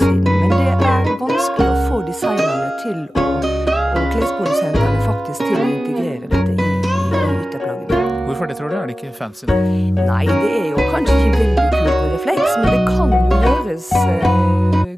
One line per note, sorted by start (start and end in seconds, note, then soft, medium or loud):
0.00 1.03 F#2 loud
0.00 0.78 C#4 medium
0.00 0.08 C#4 medium
0.00 0.79 F4 medium
0.00 0.78 G#4 medium
0.00 0.79 A#4 medium
0.00 0.08 A#4 medium
0.26 0.50 D#4 medium
0.26 0.51 B4 medium
0.50 0.78 F4 medium
0.50 0.82 C#5 medium
0.78 1.27 C#4 medium
0.78 1.02 C#4 medium
0.78 1.27 F4 medium
0.78 1.28 G#4 medium
0.78 1.25 A#4 medium
0.78 1.06 A#4 medium
1.04 1.11 D#4 medium
1.04 1.13 B4 medium
1.27 1.56 C#4 soft
1.27 1.58 F4 medium
1.27 1.57 F4 medium
1.27 1.57 A#4 medium
1.27 1.60 C#5 medium
1.57 1.90 C#2 loud
1.57 2.37 C#4 medium
1.57 2.36 G#4 medium
1.57 2.37 A#4 medium
1.57 2.19 A#4 medium
1.57 2.25 F#5 loud
2.22 2.37 F#4 medium
2.22 2.38 D#5 medium
2.36 3.15 C#4 medium
2.36 3.15 F4 medium
2.36 2.54 G4 medium
2.36 3.15 G#4 medium
2.36 3.16 A#4 medium
2.36 2.56 E5 loud
2.54 3.01 G#4 medium
2.54 3.02 F5 loud
3.15 4.19 C#2 loud
3.15 3.95 C#4 medium
3.15 3.96 F4 medium
3.15 3.42 F4 medium
3.15 3.93 G#4 medium
3.15 3.95 B4 medium
3.15 3.42 C#5 medium
3.42 3.66 F#4 medium
3.42 3.67 D#5 medium
3.67 3.94 G#4 medium
3.67 3.97 F5 loud
3.94 4.44 C#4 medium
3.94 4.18 F4 medium
3.94 4.45 F4 medium
3.94 4.43 G#4 medium
3.94 4.21 B4 medium
3.94 4.42 B4 medium
4.20 4.45 F4 medium
4.20 4.46 C#5 medium
4.43 4.73 C#4 soft
4.43 4.75 F#4 medium
4.43 4.73 B4 medium
4.43 4.76 D#5 medium
4.73 5.06 G#1 loud
4.73 5.53 C#4 medium
4.73 5.54 F4 medium
4.73 5.35 F4 medium
4.73 5.51 G#4 medium
4.73 5.53 B4 medium
4.73 5.40 B4 medium
5.40 5.53 C#4 medium
5.40 5.55 A#4 medium
5.52 6.01 B3 medium
5.52 7.11 C#4 medium
5.52 6.31 F4 medium
5.52 6.30 G#4 medium
5.52 6.01 G#4 medium
5.52 6.32 B4 medium
6.01 6.14 A3 medium
6.01 6.14 F#4 medium
6.31 7.35 F#2 medium
6.31 6.39 C#4 medium
6.31 7.10 F4 medium
6.31 7.10 A#4 medium
6.31 6.40 A#4 medium
6.31 7.12 C#5 medium
6.58 6.83 D#4 medium
6.58 6.83 B4 medium
6.83 7.12 F4 medium
6.83 7.13 C#5 medium
7.11 7.87 C#4 medium
7.11 7.60 F4 medium
7.11 7.60 F#4 medium
7.11 7.60 A#4 medium
7.11 7.88 A#4 medium
7.11 7.59 C#5 medium
7.60 7.90 F4 soft
7.60 7.89 F#4 soft
7.60 7.89 C#5 soft
7.89 8.22 C#2 medium
7.89 9.15 A#3 medium
7.89 8.70 F#4 medium
7.89 9.15 F#4 medium
7.89 8.68 A#4 medium
7.89 8.71 C#5 medium
8.69 9.47 F#4 medium
8.69 9.48 A#4 medium
8.69 9.48 C#5 medium
9.48 10.31 F#2 loud
9.48 9.97 D#4 medium
9.48 9.97 F#4 loud
9.48 9.97 A#4 medium
9.48 9.95 C#5 medium
9.97 10.25 D#4 medium
9.97 10.26 F#4 medium
9.97 10.26 C#5 medium
10.26 10.74 C#4 medium
10.26 10.75 D#4 medium
10.26 10.75 F#4 medium
10.26 10.76 A#4 medium
10.26 10.74 A#4 medium
10.26 10.74 C#5 medium
10.75 10.96 C#2 medium
10.75 11.04 D#4 soft
10.75 11.05 D#4 medium
10.75 11.05 F#4 soft
10.75 11.08 B4 medium
10.75 11.05 C#5 medium
11.04 12.10 C#2 medium
11.04 11.33 C#4 medium
11.04 11.85 D#4 medium
11.04 11.85 F#4 medium
11.04 11.83 A#4 medium
11.04 11.33 A#4 medium
11.04 11.84 C#5 medium
11.33 11.56 B3 medium
11.33 11.57 G#4 medium
11.57 11.70 G#4 medium
11.57 11.72 F5 medium
11.72 11.85 F#4 medium
11.72 11.87 D#5 medium
11.85 12.33 D#4 medium
11.85 12.33 F#4 medium
11.85 12.32 F#4 medium
11.85 12.34 A#4 medium
11.85 12.32 C#5 medium
11.85 12.37 C#5 medium
12.33 12.63 D#4 soft
12.33 12.62 F#4 soft
12.33 12.64 G#4 medium
12.33 12.64 C#5 medium
12.37 12.67 F5 medium
12.63 13.47 B1 loud
12.63 13.12 F#4 medium
12.63 13.25 F#4 medium
12.63 13.12 B4 medium
12.63 13.13 D#5 medium
12.63 13.31 D#5 medium
12.63 13.10 F#5 medium
13.12 13.42 F#4 soft
13.12 13.42 B4 medium
13.12 13.42 F#5 medium
13.30 13.43 F4 medium
13.30 13.44 C#5 medium
13.42 13.58 D#4 medium
13.42 13.92 F#4 medium
13.42 13.92 B4 medium
13.42 13.92 D#5 medium
13.42 13.90 F#5 medium
13.46 13.59 B4 medium
13.91 14.11 F#2 medium
13.91 14.21 C#4 medium
13.91 14.20 F#4 soft
13.91 14.24 A#4 medium
13.91 14.22 F#5 medium
14.20 14.85 F#2 medium
14.20 14.85 F#4 medium
14.20 14.85 B4 medium
14.20 14.85 D#5 medium
14.20 14.85 F#5 medium
14.25 14.69 D#4 medium
14.25 14.72 B4 loud
14.72 14.80 D#4 medium
14.72 14.81 B4 medium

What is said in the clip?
siden. Men det er vanskelig å få designerne til å, og klesprodusentene faktisk til å integrere dette i, i, i ytterplaggene. Hvorfor det, tror du? Er det ikke fancy, da? Nei, det er jo kanskje ikke veldig kult med refleks, men det kan jo gjøres eh,